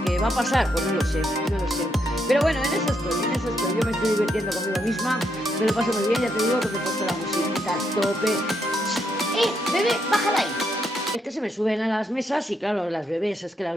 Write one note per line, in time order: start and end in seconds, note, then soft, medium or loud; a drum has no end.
0.00 1.43 G3 medium
0.00 1.44 C4 medium
0.00 1.43 D#4 medium
0.00 1.44 C5 medium
0.00 riser medium
0.07 0.48 D#6 medium
0.07 kick loud
0.07 closed hi-hat medium
0.18 0.30 D#4 loud
0.18 0.30 G4 medium
0.18 0.30 C5 loud
0.18 0.30 C6 loud
0.18 closed hi-hat soft
0.30 open hi-hat loud
0.42 closed hi-hat soft
0.47 0.54 G6 medium
0.53 0.65 D#4 medium
0.53 0.65 G4 medium
0.53 0.65 C5 medium
0.53 0.65 C6 medium
0.53 0.97 F6 loud
0.53 kick loud
0.53 closed hi-hat medium
0.65 closed hi-hat soft
0.77 0.96 D#4 medium
0.77 0.96 G4 medium
0.77 0.96 D5 medium
0.77 0.96 D6 medium
0.77 open hi-hat loud
0.89 closed hi-hat soft
1.00 1.33 D6 loud
1.00 1.11 G6 loud
1.00 kick loud
1.00 closed hi-hat medium
1.12 closed hi-hat soft
1.24 1.68 A#5 medium
1.24 open hi-hat medium
1.35 1.44 D#4 medium
1.35 1.44 G4 medium
1.35 1.44 C5 medium
1.35 1.44 C6 medium
1.35 closed hi-hat soft
1.47 5.19 F3 medium
1.47 5.18 A#3 medium
1.47 5.19 D4 medium
1.47 3.33 A#4 medium
1.47 1.68 A#5 medium
1.47 kick loud
1.47 closed hi-hat medium
1.59 closed hi-hat soft
1.71 1.83 D4 medium
1.71 1.83 F4 medium
1.71 1.83 C5 medium
1.71 1.83 C6 medium
1.71 open hi-hat loud
1.83 closed hi-hat soft
1.94 2.42 C6 medium
1.94 kick loud
1.94 closed hi-hat medium
2.06 2.18 D4 loud
2.06 2.18 F4 medium
2.06 2.18 A#4 loud
2.06 2.18 A#5 loud
2.06 closed hi-hat soft
2.18 open hi-hat loud
2.29 closed hi-hat soft
2.41 2.53 D4 medium
2.41 2.53 F4 medium
2.41 2.53 A#4 medium
2.41 2.53 A#5 medium
2.41 2.89 D6 loud
2.41 kick loud
2.41 closed hi-hat medium
2.53 closed hi-hat soft
2.64 2.83 D4 medium
2.64 2.83 F4 medium
2.64 2.83 C5 medium
2.64 2.83 C6 medium
2.64 open hi-hat loud
2.76 closed hi-hat soft
2.88 3.20 D4 medium
2.88 3.20 F4 medium
2.88 3.20 C5 loud
2.88 3.20 C6 loud
2.88 3.12 D#6 loud
2.88 kick loud
2.88 closed hi-hat medium
2.99 closed hi-hat soft
3.11 3.55 D6 medium
3.11 open hi-hat loud
3.23 3.32 D4 medium
3.23 3.32 F4 medium
3.23 3.32 A#4 medium
3.23 3.32 A#5 medium
3.23 closed hi-hat soft
3.35 3.55 A#4 medium
3.35 8.93 C5 medium
3.35 3.55 A#5 medium
3.35 kick loud
3.35 closed hi-hat medium
3.46 closed hi-hat soft
3.58 3.70 D4 medium
3.58 3.70 F4 medium
3.58 3.70 C5 medium
3.58 3.70 C6 medium
3.58 open hi-hat loud
3.70 closed hi-hat soft
3.82 4.30 F6 medium
3.82 kick loud
3.82 closed hi-hat medium
3.93 4.05 D4 loud
3.93 4.05 F4 medium
3.93 4.05 A#4 loud
3.93 4.05 A#5 loud
3.93 closed hi-hat soft
4.05 open hi-hat medium
4.17 closed hi-hat soft
4.28 4.40 D4 medium
4.28 4.40 F4 medium
4.28 4.40 A#4 medium
4.28 4.40 A#5 medium
4.28 4.72 G6 loud
4.28 kick loud
4.28 closed hi-hat medium
4.40 closed hi-hat soft
4.52 open hi-hat loud
4.64 closed hi-hat soft
4.75 4.87 D4 medium
4.75 4.87 F4 medium
4.75 4.87 G#4 medium
4.75 4.87 G#5 medium
4.75 4.97 G#6 loud
4.75 kick loud
4.75 closed hi-hat medium
4.87 closed hi-hat soft
4.99 5.43 C6 medium
4.99 open hi-hat medium
5.10 closed hi-hat soft
5.22 11.15 G3 medium
5.22 8.93 C4 medium
5.22 8.93 D#4 medium
5.22 5.43 D#4 medium
5.22 5.43 G4 medium
5.22 5.43 C5 medium
5.22 5.43 C6 medium
5.22 kick loud
5.22 snare soft
5.22 closed hi-hat medium
5.34 closed hi-hat soft
5.46 5.57 D#4 medium
5.46 5.58 G4 medium
5.46 5.58 D5 medium
5.46 5.57 D6 medium
5.46 open hi-hat loud
5.57 closed hi-hat soft
5.69 6.13 D#6 medium
5.69 kick loud
5.69 snare soft
5.69 closed hi-hat medium
5.81 5.93 D#4 medium
5.81 5.93 G4 medium
5.81 5.93 C5 loud
5.81 5.93 C6 loud
5.81 closed hi-hat soft
5.92 open hi-hat medium
6.04 closed hi-hat soft
6.16 6.37 D#4 medium
6.16 6.37 G4 medium
6.16 6.37 C5 medium
6.16 6.37 C6 medium
6.16 6.64 F6 loud
6.16 kick loud
6.16 snare soft
6.16 closed hi-hat medium
6.28 closed hi-hat soft
6.39 6.51 D#4 medium
6.39 6.51 G4 medium
6.39 6.51 D5 medium
6.39 6.51 D6 medium
6.39 open hi-hat loud
6.51 closed hi-hat soft
6.63 6.87 G6 loud
6.63 kick loud
6.63 snare medium
6.63 closed hi-hat medium
6.74 6.86 D#4 medium
6.74 6.86 G4 medium
6.74 6.86 C5 loud
6.74 6.86 C6 loud
6.74 closed hi-hat soft
6.86 7.30 C6 medium
6.86 open hi-hat medium
6.98 closed hi-hat soft
7.10 7.30 D#4 medium
7.10 7.30 G4 medium
7.10 7.30 C5 medium
7.10 7.30 C6 medium
7.10 kick loud
7.10 snare medium
7.10 closed hi-hat medium
7.21 closed hi-hat soft
7.33 7.45 D#4 medium
7.33 7.45 G4 medium
7.33 7.45 D5 medium
7.33 7.45 D6 medium
7.33 open hi-hat loud
7.45 closed hi-hat soft
7.56 8.05 D#6 medium
7.56 kick loud
7.56 snare medium
7.56 closed hi-hat medium
7.68 7.80 D#4 medium
7.68 7.80 G4 medium
7.68 7.80 C5 loud
7.68 7.80 C6 loud
7.68 closed hi-hat soft
7.80 open hi-hat medium
7.92 closed hi-hat soft
8.03 8.24 D#4 medium
8.03 8.24 G4 medium
8.03 8.24 C5 medium
8.03 8.24 C6 medium
8.03 8.47 F6 loud
8.03 kick loud
8.03 snare medium
8.03 closed hi-hat medium
8.15 closed hi-hat soft
8.27 8.39 D#4 medium
8.27 8.39 G4 medium
8.27 8.39 D5 medium
8.27 8.39 D6 medium
8.27 open hi-hat loud
8.38 closed hi-hat soft
8.50 8.74 G6 loud
8.50 kick loud
8.50 snare medium
8.50 closed hi-hat medium
8.62 8.74 D#4 medium
8.62 8.74 G4 medium
8.62 8.74 C5 loud
8.62 8.74 C6 loud
8.62 closed hi-hat soft
8.73 9.17 B5 medium
8.73 open hi-hat medium
8.85 closed hi-hat soft
8.97 11.15 B3 medium
8.97 9.18 D4 medium
8.97 11.15 D4 medium
8.97 9.18 G4 medium
8.97 9.18 B4 medium
8.97 11.15 B4 medium
8.97 9.18 B5 medium
8.97 kick loud
8.97 snare medium
8.97 closed hi-hat loud
9.09 closed hi-hat soft
9.20 9.32 D4 medium
9.20 9.32 G4 medium
9.20 9.32 D5 medium
9.20 9.32 D6 medium
9.20 snare medium
9.20 open hi-hat loud
9.32 closed hi-hat soft
9.44 9.65 D4 medium
9.44 9.65 G4 medium
9.44 9.65 B4 medium
9.44 9.65 B5 medium
9.44 9.92 D6 medium
9.44 kick loud
9.44 snare medium
9.44 closed hi-hat medium
9.56 closed hi-hat soft
9.67 9.79 D4 medium
9.67 9.79 G4 medium
9.67 9.79 D5 medium
9.67 9.79 D6 loud
9.67 snare medium
9.67 open hi-hat medium
9.79 closed hi-hat soft
9.91 10.12 D4 medium
9.91 10.12 G4 medium
9.91 10.12 B4 medium
9.91 10.12 B5 medium
9.91 10.39 F6 loud
9.91 kick loud
9.91 snare medium
9.91 closed hi-hat medium
10.02 closed hi-hat soft
10.14 10.26 D4 medium
10.14 10.26 G4 medium
10.14 10.26 D5 medium
10.14 10.26 D6 medium
10.14 snare medium
10.14 open hi-hat loud
10.26 closed hi-hat soft
10.38 10.58 D4 medium
10.38 10.58 G4 medium
10.38 10.58 B4 medium
10.38 10.58 B5 medium
10.38 10.48 G6 loud
10.38 kick loud
10.38 snare medium
10.38 closed hi-hat loud
10.49 closed hi-hat soft
10.61 10.73 D4 medium
10.61 10.73 G4 medium
10.61 10.73 D5 medium
10.61 11.05 B5 medium
10.61 10.73 D6 medium
10.61 snare medium
10.61 open hi-hat medium
10.73 closed hi-hat soft
10.84 11.05 D4 medium
10.84 11.05 G4 medium
10.84 11.05 B4 medium
10.84 11.05 B5 medium
10.84 kick loud
10.84 snare medium
10.84 closed hi-hat loud
10.96 snare medium
10.96 closed hi-hat soft
11.08 11.15 D4 medium
11.08 11.15 G4 medium
11.08 11.15 B4 medium
11.08 11.15 B5 medium
11.08 snare medium
11.08 open hi-hat loud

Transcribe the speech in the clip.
¿Que va a pasar? Pues no lo sé, no lo sé. Pero bueno, en eso estoy, en eso estoy. Yo me estoy divirtiendo conmigo misma, me lo paso muy bien, ya te digo que me he puesto la musiquita a tope. ¡Eh, bebé, bájala ahí! Es que se me suben a las mesas y claro, las bebés, es que las